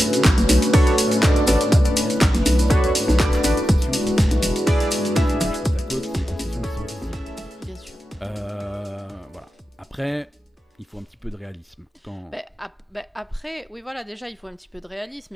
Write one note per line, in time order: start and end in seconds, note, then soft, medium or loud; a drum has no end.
0.00 3.65 A3 medium
0.00 3.65 C#4 medium
0.00 5.61 D4 medium
0.00 1.70 F#4 medium
0.00 11.52 B4 medium
0.00 open hi-hat loud
0.00 tambourine medium
0.00 maracas medium
0.13 closed hi-hat soft
0.13 maracas soft
0.24 0.33 B1 loud
0.24 kick loud
0.24 snare loud
0.24 clap loud
0.24 closed hi-hat medium
0.24 tambourine medium
0.24 maracas medium
0.38 0.45 F#1 medium
0.38 closed hi-hat soft
0.38 maracas soft
0.49 0.58 B1 medium
0.49 open hi-hat loud
0.49 tambourine medium
0.49 maracas loud
0.62 closed hi-hat soft
0.62 maracas soft
0.73 0.95 D4 loud
0.73 0.95 F#4 medium
0.73 0.95 A4 medium
0.73 0.95 B4 medium
0.73 0.95 C#5 loud
0.73 kick loud
0.73 closed hi-hat medium
0.73 open hi-hat medium
0.73 maracas soft
0.87 snare medium
0.87 closed hi-hat medium
0.87 maracas soft
0.98 open hi-hat loud
0.98 tambourine medium
0.98 maracas medium
1.11 closed hi-hat soft
1.11 maracas soft
1.22 1.44 D4 medium
1.22 1.45 F#4 medium
1.22 1.45 A4 medium
1.22 1.45 B4 medium
1.22 1.45 D5 medium
1.22 kick loud
1.22 snare loud
1.22 clap loud
1.22 closed hi-hat medium
1.22 tambourine medium
1.22 maracas soft
1.36 closed hi-hat medium
1.36 maracas soft
1.47 1.56 A1 medium
1.47 1.62 D4 medium
1.47 1.62 F#4 medium
1.47 1.62 A4 medium
1.47 1.62 B4 medium
1.47 1.63 D5 medium
1.47 open hi-hat loud
1.47 tambourine medium
1.47 maracas loud
1.61 closed hi-hat soft
1.61 maracas soft
1.72 5.62 E4 medium
1.72 kick loud
1.72 closed hi-hat medium
1.72 tambourine medium
1.72 maracas medium
1.85 closed hi-hat soft
1.85 maracas soft
1.97 open hi-hat loud
1.97 tambourine medium
1.97 maracas loud
2.10 closed hi-hat soft
2.10 maracas soft
2.21 2.30 B1 loud
2.21 kick loud
2.21 snare loud
2.21 clap loud
2.21 closed hi-hat medium
2.21 tambourine medium
2.21 maracas medium
2.34 2.42 F#1 loud
2.34 snare soft
2.34 closed hi-hat medium
2.34 maracas soft
2.46 2.85 B1 medium
2.46 open hi-hat loud
2.46 tambourine medium
2.46 maracas medium
2.59 closed hi-hat soft
2.59 maracas soft
2.70 2.91 D4 loud
2.70 2.91 F#4 medium
2.70 2.92 A4 medium
2.70 2.92 B4 medium
2.70 2.92 C#5 loud
2.70 kick loud
2.70 closed hi-hat medium
2.70 tambourine medium
2.70 maracas soft
2.84 2.91 D2 loud
2.84 closed hi-hat soft
2.84 maracas soft
2.95 open hi-hat loud
2.95 tambourine medium
2.95 maracas medium
3.08 3.38 B1 loud
3.08 snare soft
3.08 maracas soft
3.19 3.41 D4 medium
3.19 3.41 F#4 medium
3.19 3.41 A4 medium
3.19 3.42 B4 medium
3.19 3.42 D5 medium
3.19 kick loud
3.19 snare loud
3.19 clap loud
3.19 closed hi-hat medium
3.19 tambourine medium
3.19 maracas soft
3.33 snare soft
3.33 clap soft
3.33 closed hi-hat soft
3.33 maracas soft
3.44 3.53 A1 medium
3.44 3.59 D4 medium
3.44 3.59 F#4 medium
3.44 3.59 A4 medium
3.44 3.59 B4 medium
3.44 3.59 D5 medium
3.44 open hi-hat loud
3.44 tambourine medium
3.44 maracas loud
3.57 closed hi-hat soft
3.57 maracas soft
3.69 3.78 E1 medium
3.69 5.64 G#3 medium
3.69 5.64 F#4 medium
3.69 kick loud
3.69 closed hi-hat medium
3.69 tambourine medium
3.69 maracas soft
3.82 closed hi-hat soft
3.82 maracas soft
3.93 open hi-hat loud
3.93 tambourine medium
3.93 maracas loud
4.07 closed hi-hat soft
4.07 maracas soft
4.18 4.27 E1 medium
4.18 kick loud
4.18 snare loud
4.18 closed hi-hat medium
4.18 tambourine medium
4.18 maracas medium
4.31 4.39 B1 medium
4.31 closed hi-hat soft
4.31 maracas soft
4.42 4.51 E1 medium
4.42 open hi-hat loud
4.42 tambourine medium
4.42 maracas medium
4.56 closed hi-hat soft
4.56 maracas soft
4.67 4.88 D4 medium
4.67 4.88 E4 medium
4.67 4.88 G#4 medium
4.67 4.88 B4 medium
4.67 4.89 D5 loud
4.67 kick loud
4.67 closed hi-hat medium
4.67 open hi-hat medium
4.67 maracas medium
4.80 snare medium
4.80 closed hi-hat soft
4.80 maracas soft
4.91 open hi-hat loud
4.91 tambourine medium
4.91 maracas medium
5.05 closed hi-hat soft
5.05 maracas soft
5.16 5.38 D4 medium
5.16 5.38 E4 medium
5.16 5.38 G#4 medium
5.16 5.38 B4 medium
5.16 5.38 E5 medium
5.16 kick loud
5.16 snare loud
5.16 closed hi-hat medium
5.16 tambourine medium
5.16 maracas soft
5.29 closed hi-hat soft
5.29 maracas soft
5.40 5.50 D1 medium
5.40 5.55 D4 medium
5.40 5.56 E4 medium
5.40 5.56 G#4 medium
5.40 5.56 B4 medium
5.40 5.56 E5 medium
5.40 open hi-hat loud
5.40 tambourine medium
5.40 maracas loud
5.54 closed hi-hat soft
5.54 maracas soft
5.65 11.52 A3 medium
5.65 11.52 C#4 medium
5.65 7.60 E4 medium
5.65 7.60 G#4 medium
5.65 kick loud
5.65 closed hi-hat medium
5.65 tambourine medium
5.65 maracas soft
5.79 closed hi-hat medium
5.79 maracas soft
5.90 open hi-hat loud
5.90 tambourine medium
5.90 maracas medium
6.03 closed hi-hat soft
6.03 maracas soft
6.14 6.23 A1 loud
6.14 kick medium
6.14 snare loud
6.14 closed hi-hat medium
6.14 tambourine medium
6.14 maracas soft
6.28 6.35 E2 loud
6.28 snare soft
6.28 closed hi-hat medium
6.28 maracas soft
6.39 6.79 A1 medium
6.39 open hi-hat medium
6.39 tambourine medium
6.39 maracas medium
6.53 closed hi-hat soft
6.53 maracas soft
6.63 6.85 C#4 medium
6.63 6.85 E4 medium
6.63 6.85 G#4 medium
6.63 6.85 A4 medium
6.63 6.85 C#5 loud
6.63 kick loud
6.63 closed hi-hat medium
6.63 tambourine medium
6.63 maracas soft
6.77 6.85 C#2 loud
6.77 closed hi-hat soft
6.77 maracas soft
6.88 open hi-hat loud
6.88 tambourine medium
6.88 maracas medium
7.02 7.31 A1 loud
7.02 snare soft
7.02 maracas soft
7.12 7.35 C#4 medium
7.12 7.35 E4 medium
7.12 7.35 G#4 medium
7.12 7.35 A4 medium
7.12 7.35 E5 medium
7.12 kick loud
7.12 snare loud
7.12 closed hi-hat medium
7.12 tambourine medium
7.12 maracas soft
7.26 snare soft
7.26 closed hi-hat soft
7.26 maracas soft
7.37 7.46 E1 medium
7.37 7.52 C#4 medium
7.37 7.52 E4 medium
7.37 7.53 G#4 medium
7.37 7.53 A4 medium
7.37 7.53 E5 medium
7.37 open hi-hat loud
7.37 tambourine medium
7.37 maracas medium
7.51 closed hi-hat soft
7.51 maracas soft
7.62 7.71 B1 medium
7.62 11.52 D4 medium
7.62 9.57 F#4 medium
7.62 kick loud
7.62 closed hi-hat medium
7.62 tambourine medium
7.62 maracas soft
7.75 closed hi-hat medium
7.75 maracas soft
7.87 open hi-hat loud
7.87 tambourine medium
7.87 maracas medium
7.99 closed hi-hat soft
7.99 maracas soft
8.11 8.20 B1 medium
8.11 kick loud
8.11 snare loud
8.11 closed hi-hat medium
8.11 tambourine medium
8.11 maracas soft
8.25 8.32 F#1 loud
8.25 closed hi-hat medium
8.25 maracas soft
8.36 8.45 B1 medium
8.36 open hi-hat medium
8.36 tambourine medium
8.36 maracas medium
8.48 closed hi-hat soft
8.48 maracas soft
8.60 8.82 D4 medium
8.60 8.82 F#4 medium
8.60 8.82 A4 medium
8.60 8.82 B4 medium
8.60 8.82 C#5 loud
8.60 kick loud
8.60 closed hi-hat medium
8.60 open hi-hat medium
8.60 maracas soft
8.74 snare medium
8.74 closed hi-hat medium
8.74 maracas soft
8.85 open hi-hat medium
8.85 tambourine medium
8.85 maracas medium
8.98 closed hi-hat soft
8.98 maracas soft
9.09 9.31 D4 medium
9.09 9.31 F#4 medium
9.09 9.32 A4 medium
9.09 9.32 B4 medium
9.09 9.32 D5 medium
9.09 kick loud
9.09 snare loud
9.09 closed hi-hat medium
9.09 tambourine medium
9.09 maracas soft
9.23 closed hi-hat medium
9.23 maracas soft
9.34 9.43 A1 medium
9.34 9.49 D4 medium
9.34 9.49 F#4 medium
9.34 9.49 A4 medium
9.34 9.49 B4 medium
9.34 9.49 D5 medium
9.34 snare medium
9.34 open hi-hat medium
9.34 tambourine medium
9.34 maracas medium
9.41 snare medium
9.41 tambourine medium
9.48 snare medium
9.48 closed hi-hat soft
9.48 tambourine medium
9.48 maracas soft
9.53 snare medium
9.53 tambourine medium
9.59 11.54 G#4 medium
9.59 kick loud
9.59 closed hi-hat medium
9.59 tambourine medium
9.59 maracas medium
9.72 closed hi-hat medium
9.72 maracas soft
9.84 open hi-hat medium
9.84 tambourine medium
9.84 maracas medium
9.97 closed hi-hat soft
9.97 maracas soft
10.08 10.17 B1 medium
10.08 kick medium
10.08 snare loud
10.08 closed hi-hat medium
10.08 tambourine medium
10.08 maracas soft
10.21 10.29 F#1 loud
10.21 snare soft
10.21 closed hi-hat medium
10.21 maracas soft
10.33 10.72 B1 medium
10.33 open hi-hat medium
10.33 tambourine medium
10.33 maracas medium
10.46 closed hi-hat soft
10.46 maracas soft
10.57 10.78 D4 medium
10.57 10.78 F#4 medium
10.57 10.78 A4 medium
10.57 10.79 B4 medium
10.57 10.79 C#5 loud
10.57 kick loud
10.57 snare loud
10.57 closed hi-hat medium
10.57 tambourine medium
10.57 maracas soft
10.71 10.78 D2 loud
10.71 snare medium
10.71 closed hi-hat medium
10.71 tambourine medium
10.71 maracas soft
10.82 snare medium
10.82 open hi-hat loud
10.82 tambourine medium
10.82 maracas medium
10.88 snare medium
10.88 tambourine medium
10.95 11.19 B1 loud
10.95 11.08 D4 medium
10.95 11.08 F#4 medium
10.95 11.08 A4 medium
10.95 11.08 B4 medium
10.95 11.09 C#5 medium
10.95 snare medium
10.95 tambourine medium
10.95 maracas soft
11.01 snare medium
11.01 tambourine medium
11.06 kick loud
11.06 snare loud
11.06 closed hi-hat medium
11.06 tambourine medium
11.06 maracas soft
11.20 11.27 F#1 medium
11.20 snare soft
11.20 closed hi-hat medium
11.20 maracas soft
11.30 11.40 D2 medium
11.30 11.53 D4 medium
11.30 11.54 F#4 medium
11.30 11.54 A4 medium
11.30 11.54 B4 medium
11.30 11.54 D5 medium
11.30 snare loud
11.30 open hi-hat medium
11.30 tambourine medium
11.30 maracas medium
11.44 snare medium
11.44 closed hi-hat soft
11.44 tambourine medium
11.44 maracas soft